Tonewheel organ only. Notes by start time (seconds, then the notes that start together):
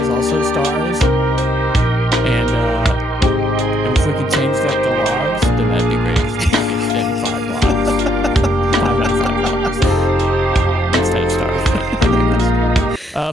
Already playing: G4 D5 G5 A#5
1.00 A#4 D#5 G5 C6
3.21 G#3
5.42 A#4 F5 G#5 D6
7.61 F5 G5
9.82 C5 A5 D#6
12.01 A#4 D#5 F5 D#6